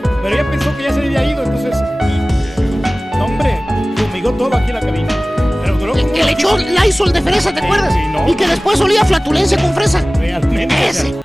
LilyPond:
<<
  \new Staff \with { instrumentName = "Grand piano" } { \time 4/4 \key fis \dorian \tempo 4 = 107 b'8 cis''4 dis''8 e''4 e''8 fis''8~ | fis''4 fis''8 a''8 a''8 gis''4. | fis''4 dis''2 e''8 fis''8~ | fis''4 fis''8 a''8 a''8 gis''4. |
fis''4 e''2~ e''8 r8 | }
  \new Staff \with { instrumentName = "Synth keys" } { \time 4/4 \key fis \dorian r8 <gis cis' e' gis'>8 r8 <gis cis' e' gis'>8 r8 <gis cis' e' b'>8 r8 <gis cis' e' gis'>8 | r8 <a cis' fis' a'>8 r8 <a cis' fis' b'>8 r8 <a cis' fis' a'>8 r8 <a cis' fis' b'>8 | r8 <b dis' gis' b'>8 r8 <b dis' gis' b'>8 r8 <b dis' gis' b'>8 r8 <b dis' gis' b'>8 | r8 <cis' fis' a' cis''>8 r8 <cis' fis' a' cis''>8 r8 <cis' fis' a' cis''>8 r8 <cis' fis' a' cis''>8 |
r8 <cis' e' gis' cis''>8 r8 <cis' e' gis' e''>8 r8 <cis' e' gis' e''>8 r8 <cis' e' gis' cis''>8 | }
  \new Staff \with { instrumentName = "String machine" } { \time 4/4 \key fis \dorian << { <cis e' gis'>1 | <fis gis' a'>1 | <gis fis' b'>1 | <fis gis' a'>1 |
<cis e'>1 | } \\ { cis'1 | cis'1 | dis'1 | cis'1~ |
cis'1 | } >> }
  \new Staff \with { instrumentName = "Analog synth bass" } { \clef bass \time 4/4 \key fis \dorian cis,16 r16 cis,16 cis,16 cis,16 r16 cis,16 cis,16 cis,16 r16 cis,16 r16 cis,16 r16 cis,16 r16 | fis,,16 r16 fis,,16 fis,,16 fis,,16 r16 fis,,16 fis,,16 fis,,16 r16 fis,,16 r16 gis,,16 r16 a,,16 r16 | gis,,16 r16 gis,,16 gis,,16 gis,,16 r16 gis,,16 gis,,16 gis,,16 r16 gis,,16 r16 gis,,16 r16 gis,,16 r16 | fis,,16 r16 fis,,16 fis,,16 fis,,16 r16 fis,,16 fis,,16 fis,,16 r16 fis,,16 r16 gis,,16 r16 a,,16 r16 |
cis,16 r16 cis,16 cis,16 cis,16 r16 cis,16 cis,16 cis,16 r16 cis,16 r16 cis,16 r16 cis,16 r16 | }
  \new DrumStaff \with { instrumentName = "Drums" } \drummode { \time 4/4 <hh bd>8 hh8 <hh sn>8 hh8 <hh bd>8 hh8 <hh tommh>8 <hho toml>16 tomfh16 | <cymc hh bd>16 hh16 <hh bd>16 hh16 <hh sn>16 hh16 hh16 hh16 <hh bd>16 hh16 hh16 hh16 <hc hh sn>16 hh16 hh16 hh16 | <hh bd>16 hh16 hh16 hh16 <hh sn>16 hh16 <hh bd>16 hh16 <hh bd>16 hh16 <hh bd>16 hh16 <hc hh sn>16 hh16 hh16 hh16 | <hh bd>16 hh16 <hh bd>16 hh16 <hh sn>16 hh16 hh16 hh16 <hh bd>16 hh16 hh16 hh16 <hc hh sn>16 hh16 hh16 hh16 |
<hh bd>16 hh16 hh16 hh16 <hh sn>16 hh16 <hh bd>16 hh16 <hh bd>16 hh16 <hh bd>16 hh16 <hc hh sn>16 hh16 hh16 hh16 | }
>>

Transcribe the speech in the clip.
Pero ella pensó que ya se había ido, entonces, y eh, no hombre, fumigó todo aquí en la cabina. Pero duró como Que le echó 15 Lysol de fresa, ¿te Sí, acuerdas? sí, no, y que no después olía flatulencia con fresa. Realmente, o sea, Ese.